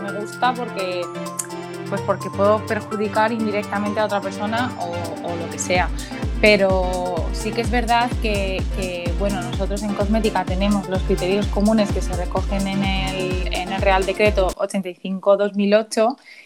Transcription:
Already playing: C3 F3 E4 A4
0.08 F3 E4 F4 A4 F6, maracas
0.20 F4, maracas
0.32 maracas
0.44 F3 E4 F4 A4, maracas
0.55 maracas
0.68 F4, maracas
0.79 F3 E4 G4 C5 E6, maracas
0.91 F4, maracas
1.02 F4 D6, maracas
1.15 F3 E4 C5 D5, maracas
1.26 F4 C6, maracas
1.38 F4, maracas
1.49 F3 E4 G4 A5, maracas
1.62 F4, maracas
1.73 F4, maracas
1.86 F4, maracas
1.97 G2 A#2 G3 D4 G4 A#4 A#5, riser, maracas
2.09 D4, maracas
2.20 D4 C6, maracas
2.33 G2 G3 D4 A#4, maracas
2.44 A4, maracas
2.57 D4, maracas
2.68 G2 G3 D4 A4, maracas
2.80 D4, maracas
2.91 G4 E6, maracas
3.04 G2 G3 D4 C5, maracas
3.15 D4 E6, maracas
3.27 A#4, maracas
3.39 G2 G3 D4 A4, maracas
3.51 D4, maracas
3.62 A4 D6, maracas
3.75 D4, maracas
3.86 G2 G3 C4 D4 A#4 C6, maracas
3.98 D4, maracas
4.09 A#5, maracas
4.22 G2 G3 D4 A#4, maracas
4.34 maracas
4.46 D4, maracas
4.57 G2 G3 D4 A4 D5 A5, maracas
4.69 D4, maracas
4.80 D4 G5, maracas
4.93 G2 G3 D4 C5 F5, maracas
5.04 D4, maracas
5.16 D4, maracas
5.28 G2 G3 D4 A4, maracas
5.40 D4, maracas
5.51 D4, maracas
5.64 D4, maracas
5.75 C3 A#3 E4 G4 A#4 C5, kick, snare, maracas
5.87 C4, maracas
5.99 C4, open hi-hat, maracas
6.11 C3 A#3 C4 E4 C5, cowbell, maracas
6.22 A4, kick, snare, maracas
6.34 C4, high conga, maracas
6.46 C3 A#3 C4 E4 A#4, open hi-hat, maracas
6.58 C4, maracas
6.70 G4, kick, snare, maracas
6.82 C3 A#3 C4 E4 D5, maracas
6.93 C4, open hi-hat, high conga, maracas
7.05 A#4, maracas
7.17 C3 A#3 C4 E4 A#4, kick, snare, maracas
7.29 C4, maracas
7.40 A4, open hi-hat, maracas
7.52 C4, cowbell, high conga, maracas
7.64 A5, kick, snare, maracas
7.76 C4, maracas
7.88 open hi-hat, maracas
8.00 C3 A#3 C4 E4 C5, maracas
8.11 kick, snare, maracas
8.23 C4, high conga, maracas
8.34 C3 A#3 E4 A#4, kick, open hi-hat, maracas
8.47 C4, maracas
8.59 C4, kick, snare, maracas
8.71 C3 A#3 E4 C5 D5, maracas
8.82 C4, open hi-hat, high conga, maracas
8.94 C4, maracas
9.06 C3 A#3 E4 A#4, kick, snare, maracas
9.18 C4, maracas
9.29 C4, open hi-hat, maracas
9.41 C4, open hi-hat, high conga, maracas
9.53 D3 C4 F4 A4, kick, snare, maracas
9.65 D4, maracas
9.77 D4, open hi-hat, maracas
9.88 D3 C4 D4 F4 D5, cowbell, maracas
10.00 G4, kick, snare, maracas
10.13 D4, high conga, maracas
10.24 D3 C4 D4 F4 C5, open hi-hat, maracas
10.36 D4, maracas
10.47 F4, kick, snare, maracas
10.60 D3 C4 D4 F4 E5, maracas
10.71 D4, open hi-hat, high conga, maracas
10.83 A4, maracas
10.94 D3 C4 D4 F4 C5, kick, snare, maracas
11.07 D4, maracas
11.18 G4, open hi-hat, maracas
11.31 D4, cowbell, high conga, maracas
11.42 D3 C4 D4 F4 D5, kick, snare, maracas
11.54 D4, maracas
11.66 open hi-hat, maracas
11.77 D3 C4 D4 F4 D5, cowbell, maracas
11.89 kick, snare, maracas
12.02 D4, high conga, maracas
12.13 D3 C4 F4 A4 C5, kick, open hi-hat, maracas
12.25 D4, maracas
12.37 D4, kick, snare, maracas
12.48 D3 C4 F4 C5 E5, maracas
12.59 D4, open hi-hat, high conga, maracas
12.72 D3 C4 D4 F4 D5, maracas
12.84 kick, snare, maracas
12.95 D3 C4 D4 F4 C5, maracas
13.07 D4, open hi-hat, maracas
13.20 D4, open hi-hat, high conga, maracas
13.30 F3 A3 F4 C5 E5, kick, snare, riser, maracas
13.43 F4, maracas
13.55 F4, snare, open hi-hat, maracas
13.66 A3 F4 E5, cowbell, maracas
13.78 A4, kick, snare, maracas
13.90 F4, high conga, maracas
14.02 A3 F4 D5, snare, open hi-hat, maracas
14.14 F4, maracas
14.25 A3 F4 C5 E5, kick, snare, maracas
14.38 F4, maracas
14.49 F4, snare, open hi-hat, high conga, maracas

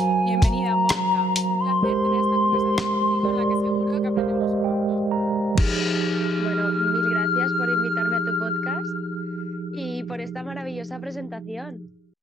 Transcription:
Already playing: F#3 F#4 A#4 C5 F5 G#5
0.42 A#5, kick, closed hi-hat
0.89 cross-stick, closed hi-hat
1.36 closed hi-hat
1.60 C6
1.82 G#3 G4 A#4 C5
2.53 G#3 G4 A#4 C5
2.78 cross-stick
3.23 G#3 G4 A#4 D5
4.17 G#3 G4 A#4 C5 F5
4.41 D#5
4.64 G5
5.11 A#5
5.55 F3 D#4 F6, kick, crash
5.60 G4 G#4

